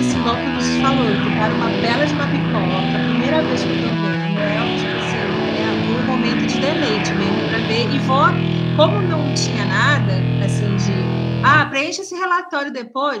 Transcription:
0.10 E2
0.34 E3
0.56 B3
0.80 G4
1.05 B3
1.28 E3
1.51 G3
1.75 E3
2.00 E2
2.23 E3
2.48 B3
2.70 G4
2.94 B3
3.18 E3
3.41 G3
3.65 E3
3.89 E3
4.13 E3
4.37 D4
4.61 F#4
4.84 D4
5.08 E3
5.32 A3
5.55 E3
5.79 E3
6.03 E3
6.27 D4
6.51 F#4
6.75 D4
6.98 E3
7.22 A3
7.46 E3
7.68 E2 B2
7.73 E3

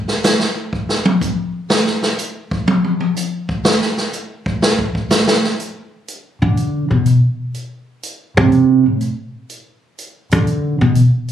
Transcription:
0.08 snare
0.24 snare, hi-hat pedal
0.40 snare
0.73 kick
0.89 snare
1.05 high tom
1.21 kick, hi-hat pedal
1.70 snare
1.86 snare
2.02 snare
2.18 hi-hat pedal
2.51 kick
2.68 high tom
2.84 high tom
3.00 high tom
3.16 hi-hat pedal
3.49 kick
3.65 snare
3.81 snare
3.97 snare
4.13 hi-hat pedal
4.46 kick
4.62 snare
4.79 kick
4.95 kick
5.10 snare, hi-hat pedal
5.27 snare
5.44 snare
5.60 closed hi-hat
6.08 closed hi-hat
6.42 D3
6.57 closed hi-hat
6.91 B2
7.06 closed hi-hat
7.54 closed hi-hat
8.03 closed hi-hat
8.37 C3
8.52 closed hi-hat
8.86 A2
9.01 closed hi-hat
9.50 closed hi-hat
9.99 closed hi-hat
10.31 D3, closed hi-hat
10.47 closed hi-hat
10.81 B2
10.95 closed hi-hat

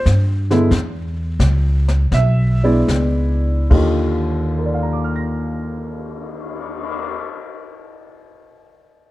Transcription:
0.06 G2, kick, snare, hi-hat pedal
0.50 D3 G#3 B3 E4, snare
0.71 E2, brush sweep, kick, snare
1.39 C#2, kick, snare, hi-hat pedal
1.88 snare
2.12 B1 E5, brush sweep, kick, snare
2.63 G#3 B3 D4 E4 D5
2.88 C#2, kick, snare, hi-hat pedal
3.70 D#2 D3 F4 G4 D#5, kick, crash
4.30 cymbal swell
4.58 A#4
4.66 D5
4.74 F5
4.83 A#5
4.93 D6
5.04 F6
5.16 A#6

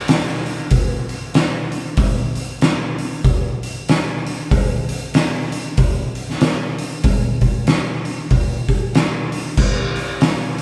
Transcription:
0.08 snare, open hi-hat
0.28 snare
0.46 open hi-hat
0.71 kick, open hi-hat
1.09 open hi-hat
1.34 snare, open hi-hat
1.72 open hi-hat
1.97 kick, open hi-hat
2.35 open hi-hat
2.61 snare, open hi-hat
2.98 open hi-hat
3.25 kick, open hi-hat
3.63 open hi-hat
3.89 snare, open hi-hat
4.27 open hi-hat
4.51 kick, open hi-hat
4.89 open hi-hat
5.14 snare, open hi-hat
5.52 open hi-hat
5.77 kick, open hi-hat
6.15 open hi-hat
6.30 snare
6.41 snare, open hi-hat
6.79 open hi-hat
7.04 kick, open hi-hat
7.41 kick, open hi-hat
7.67 snare, open hi-hat
8.05 open hi-hat
8.31 kick, open hi-hat
8.68 kick, open hi-hat
8.95 snare, open hi-hat
9.32 open hi-hat
9.57 kick, crash
9.96 open hi-hat
10.21 snare, open hi-hat
10.58 open hi-hat

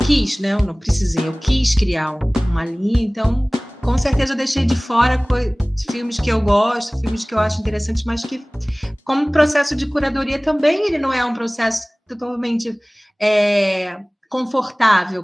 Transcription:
0.01 G1, snare, clap, closed hi-hat
0.31 open hi-hat
0.59 kick, closed hi-hat
0.89 G1, kick, closed hi-hat
1.18 snare, clap, closed hi-hat
1.33 closed hi-hat
1.47 A1, kick, closed hi-hat
1.77 kick, closed hi-hat
1.92 closed hi-hat
2.07 closed hi-hat
2.21 A1
2.36 A1, snare, clap, closed hi-hat
2.66 closed hi-hat
2.95 kick, closed hi-hat
3.24 G1, kick, closed hi-hat
3.54 snare, clap, closed hi-hat
3.69 closed hi-hat
3.83 A#1, open hi-hat
3.98 kick
4.13 A1, kick, closed hi-hat
4.42 closed hi-hat
4.57 E2
4.71 snare, clap, closed hi-hat
5.01 C2, open hi-hat
5.30 A1, kick, closed hi-hat
5.60 G1, kick, closed hi-hat
5.89 snare, clap, closed hi-hat
6.04 closed hi-hat
6.19 D2, kick, closed hi-hat
6.48 kick, closed hi-hat
6.63 closed hi-hat
6.78 closed hi-hat
6.93 C2
7.07 snare, clap, closed hi-hat
7.37 F2, open hi-hat
7.65 D2, kick, closed hi-hat
7.95 C2, kick, closed hi-hat
8.24 snare, clap, closed hi-hat
8.53 A#1, closed hi-hat
8.68 kick
8.83 A1, kick, closed hi-hat
8.98 closed hi-hat
9.13 closed hi-hat
9.27 E2
9.42 snare, clap, closed hi-hat
9.71 C2, open hi-hat
10.00 A1, kick, closed hi-hat
10.30 G1, kick, closed hi-hat
10.59 snare, clap, closed hi-hat
10.89 D2, kick, closed hi-hat
11.18 kick, closed hi-hat
11.33 closed hi-hat
11.48 closed hi-hat
11.62 C2
11.77 snare, clap, closed hi-hat
12.06 F2, closed hi-hat
12.36 D2, kick, high tom
12.51 high tom
12.65 C2, mid tom
12.80 mid tom
12.95 mid tom
13.10 mid tom
13.24 D#2, floor tom
13.39 floor tom

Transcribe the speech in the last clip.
quis, né? Eu não precisei, eu quis criar um, uma linha, então com certeza eu deixei de fora filmes que eu gosto, filmes que eu acho interessantes, mas que como processo de curadoria também ele não é um processo totalmente é, confortável